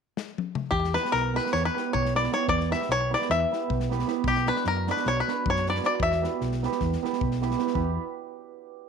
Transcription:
0.17 snare
0.38 high tom
0.55 mid tom
0.71 fingered electric bass E2, five-string banjo G4, kick
0.84 snare
0.93 hammered dulcimer B3 E4 G4 B4, five-string banjo B4, snare
1.05 snare
1.12 fingered electric bass B1, five-string banjo A#4, snare
1.34 hammered dulcimer B3 E4 G4 B4, five-string banjo B4, snare
1.46 snare
1.53 fingered electric bass E2, five-string banjo C#5, snare
1.65 five-string banjo B4
1.75 hammered dulcimer B3 E4 G4 B4, snare
1.93 fingered electric bass B1, five-string banjo C#5, kick
2.05 snare
2.15 hammered dulcimer B3 E4 G4 B4, five-string banjo D5, snare
2.24 snare
2.32 hammered dulcimer B3 E4 G4 B4, five-string banjo C#5, snare
2.48 fingered electric bass E2, five-string banjo D5, kick
2.60 snare
2.70 hammered dulcimer B3 E4 G4 B4, five-string banjo E5, snare
2.82 snare
2.89 fingered electric bass B1, five-string banjo C#5, snare
3.11 hammered dulcimer B3 E4 G4 B4, five-string banjo D5, snare
3.21 snare
3.30 fingered electric bass E2, five-string banjo E5, snare
3.51 hammered dulcimer B3 E4 G4 B4, snare
3.70 fingered electric bass B1, kick
3.80 snare
3.90 hammered dulcimer B3 E4 G4 B4, snare
3.99 snare
4.07 hammered dulcimer B3 E4 G4 B4, snare
4.24 fingered electric bass B1, five-string banjo G4, kick
4.35 snare
4.46 hammered dulcimer B3 D4 F#4 B4, five-string banjo B4, snare
4.56 snare
4.64 fingered electric bass F#2, five-string banjo A#4, snare
4.87 hammered dulcimer B3 D4 F#4 B4, five-string banjo B4, snare
4.97 snare
5.05 fingered electric bass B1, five-string banjo C#5, snare
5.20 five-string banjo B4
5.28 hammered dulcimer B3 D4 F#4 B4, snare
5.46 fingered electric bass F#2, kick
5.50 five-string banjo C#5
5.56 snare
5.66 hammered dulcimer B3 D4 F#4 B4, five-string banjo D5, snare
5.75 snare
5.83 hammered dulcimer B3 D4 F#4 B4, five-string banjo D5, snare
6.00 fingered electric bass E2, five-string banjo E5, kick
6.12 snare
6.22 hammered dulcimer B3 E4 G4 B4, snare
6.41 fingered electric bass B1, snare
6.52 snare
6.63 hammered dulcimer B3 E4 G4 B4, snare
6.72 snare
6.80 fingered electric bass E2, kick, snare
6.93 snare
7.02 hammered dulcimer B3 E4 G4 B4, snare
7.13 snare
7.21 fingered electric bass B1, kick
7.31 snare
7.41 hammered dulcimer B3 E4 G4 B4, snare
7.51 snare
7.59 hammered dulcimer B3 E4 G4 B4, snare
7.67 snare
7.74 fingered electric bass E2, hammered dulcimer B3 E4 G4 B4, kick

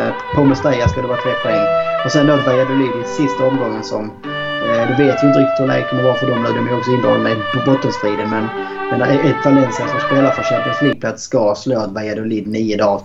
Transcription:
Already playing: guzheng D3 A3 D4 E4 A4, erhu G4
0.10 erhu B4
0.45 erhu G4
0.62 erhu B4
1.12 erhu D5
1.19 erhu B4
1.26 erhu D5
1.45 guzheng E3, erhu E5
1.98 erhu D5
2.49 erhu B4
2.82 guzheng B2, erhu B4
3.01 guzheng G3
3.18 guzheng B3
3.37 guzheng D4
3.54 guzheng G4
4.23 guzheng D3, erhu D5
4.79 erhu G5
4.97 erhu E5
5.67 erhu D5
6.36 erhu B4
6.70 erhu B4
7.04 erhu D5
7.38 erhu D5
7.71 erhu B4
8.06 erhu A4
8.37 guzheng G3, erhu G4
8.57 guzheng D4
8.75 erhu G4
9.11 erhu A4
9.67 erhu B4
9.75 erhu E5
9.82 guzheng D3, erhu D5
9.86 erhu D5
9.97 erhu E6 G6
10.05 erhu B5 D6
10.12 erhu A5
10.16 erhu E5 G5
10.21 erhu E5
10.56 erhu D5

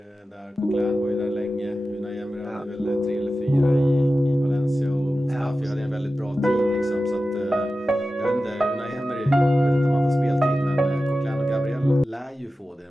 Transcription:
0.58 tine electric piano G#3
0.63 tine electric piano D#4
0.68 tine electric piano F#4
0.73 tine electric piano B4
2.79 tine electric piano G#3 D#4
2.85 tine electric piano F#4 B4
3.48 tine electric piano C#3
3.53 tine electric piano C#4
3.58 tine electric piano F4
3.63 tine electric piano B4
6.37 tine electric piano G#3
6.42 tine electric piano D#4, upright piano B4
6.47 tine electric piano F#4
6.53 tine electric piano A#4
6.59 tine electric piano B4
7.52 upright piano D#5
7.88 upright piano C#5
8.24 upright piano B4
8.60 upright piano D#5
9.26 tine electric piano C#3
9.31 tine electric piano C#4, upright piano F5
9.36 tine electric piano F4
9.41 tine electric piano B4
10.41 upright piano D#5
10.78 upright piano C#5
11.82 tine electric piano C#3 C#4
11.87 tine electric piano F4 B4

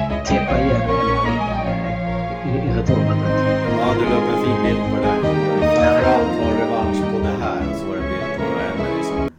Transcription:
0.09 double bass section C#2, violin section E4 C#5, viola section D#5
0.26 double bass section C#2, cello section G3, violin section E4 C#5 G5, flute G5
0.47 double bass section A#1, cello section F3, violin section F4 C#5 F5, viola section C#5, flute F5
0.68 double bass section A#1, violin section F4 C#5
0.86 double bass section A#1, cello section C#4, violin section F4 C#5 C#6, viola section A#4, flute C#6
1.06 double bass section A#1, violin section F4 C#5
1.24 double bass section A#1, cello section A#3, violin section F4 C#5 A#5, viola section D#5, flute A#5
1.39 cello section G#3, violin section G#5, flute G#5
1.47 double bass section A#1, violin section F4 C#5
1.52 cello section G3, violin section G5, flute G5
1.65 double bass section A#1, cello section F3, violin section F4 C#5 F5, viola section C#5, flute F5
1.85 double bass section A#1, violin section F4 C#5
2.07 double bass section A#1, violin section A#4
2.27 double bass section A#1, violin section G#4
2.47 double bass section A#1, violin section G4
2.66 double bass section A#1, cello section F3, violin section F4 F5, clarinet F4
2.86 double bass section G#1, timpani G#2, cello section D#3, french horn section C4 D#4, viola section C4, clarinet D#4, violin section D#5 C6
3.25 double bass section G#1, cello section C4, viola section D#4, clarinet C5, violin section D#5 C6
3.46 double bass section G#1, violin section D#5
3.65 double bass section G#1, cello section A#3, viola section F4, clarinet A#4, violin section D#5 A#5
3.86 double bass section G#1, violin section D#5
4.05 double bass section G#1, cello section G#3, clarinet G#4, violin section D#5 G#5
4.43 double bass section G#1, viola section D#4, violin section D#5
4.63 double bass section G#1, violin section D#5
4.83 double bass section G#1, viola section C4, violin section D#5
5.01 double bass section G#1, cello section G#3, clarinet G#4, violin section D#5 G#5
5.21 double bass section D#2, timpani D#3, cello section G3, viola section A#3, french horn section A#3 D#4, clarinet G4, violin section D#5 G5 A#5
5.61 double bass section D#2, cello section D#4, violin section D#5 D#6, clarinet D#5
5.80 double bass section D#2, violin section D#5
6.00 double bass section D#2, cello section C4, viola section C4, clarinet C5, violin section D#5 C6
6.13 cello section A#3, clarinet A#4, violin section A#5
6.20 double bass section D#2, violin section D#5
6.27 cello section F3, clarinet F4, violin section F5
6.40 double bass section D#2, cello section G3, viola section A#3, clarinet G4, violin section D#5 G5
6.80 double bass section D#2, viola section D#4, violin section D#5
7.01 double bass section D#2, viola section A#3, violin section D#5
7.21 double bass section D#2, viola section C4, violin section D#5
7.39 double bass section D#2, cello section F3, viola section C#4, clarinet F4, violin section D#5 F5
7.59 double bass section C#2, cello section E3, french horn section E3 C#4, clarinet E4, violin section E5 C#6
7.99 double bass section C#2, viola section G#3, cello section C#4, clarinet C#5, violin section E5 C#6
8.19 double bass section C#2, violin section E5
8.38 double bass section C#2, cello section A#3, viola section C#4, clarinet A#4, violin section E5 A#5
8.58 double bass section C#2, violin section E5
8.77 double bass section C#2, cello section G#3, viola section E4, clarinet G#4, violin section E5 G#5
9.16 double bass section C#2, viola section C#4, violin section E5

